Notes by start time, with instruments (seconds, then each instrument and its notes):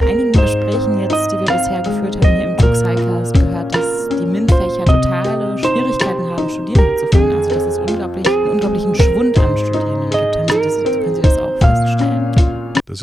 Already playing: felt piano F2 G#3 C4 F4
0.01 electric slide guitar A#4
0.34 felt piano G#2, kick, closed hi-hat
0.38 electric slide guitar C5
0.72 felt piano C4, closed hi-hat
1.10 felt piano D#4, electric slide guitar D#5, closed hi-hat
1.47 felt piano C4, electric slide guitar F5, cross-stick, closed hi-hat
1.84 felt piano G#3, closed hi-hat
2.21 felt piano C4, electric slide guitar D#5, kick, closed hi-hat
2.58 felt piano A#2, kick, closed hi-hat
2.63 electric slide guitar A#4
2.96 felt piano F4, cross-stick, closed hi-hat
3.34 felt piano C#4, kick, closed hi-hat
3.72 felt piano F4, electric slide guitar A#4, cross-stick, closed hi-hat
4.10 felt piano C#4, closed hi-hat
4.48 felt piano F4, electric slide guitar C5, kick, closed hi-hat
4.86 felt piano C3, electric slide guitar D#5, kick, closed hi-hat
5.24 felt piano G4, closed hi-hat
5.63 felt piano D#4, electric slide guitar C5, closed hi-hat
6.00 felt piano G4, cross-stick, closed hi-hat
6.38 felt piano D#4, closed hi-hat
6.75 felt piano G4, electric slide guitar A#4, kick, closed hi-hat
7.12 felt piano F2, electric slide guitar G#4, kick, closed hi-hat
7.50 felt piano C4, cross-stick, closed hi-hat
7.87 felt piano F4, closed hi-hat
8.24 felt piano C4, electric slide guitar G#4, cross-stick, closed hi-hat
8.62 felt piano G#3, closed hi-hat
8.99 felt piano C4, electric slide guitar A#4, kick, closed hi-hat
9.36 felt piano G#2, electric slide guitar C5, kick, closed hi-hat
9.73 felt piano D#4, closed hi-hat
10.11 felt piano G#4, electric slide guitar D#5, closed hi-hat
10.48 felt piano D#4, electric slide guitar A#4, cross-stick, closed hi-hat
10.85 felt piano C4, closed hi-hat
11.07 electric slide guitar G#4
11.24 felt piano D#4, electric slide guitar C5, kick, closed hi-hat
11.61 felt piano A#2, electric slide guitar F5, kick, closed hi-hat
11.99 felt piano C#4, cross-stick, closed hi-hat
12.37 felt piano F4, kick, closed hi-hat
12.75 felt piano C#4, cross-stick, closed hi-hat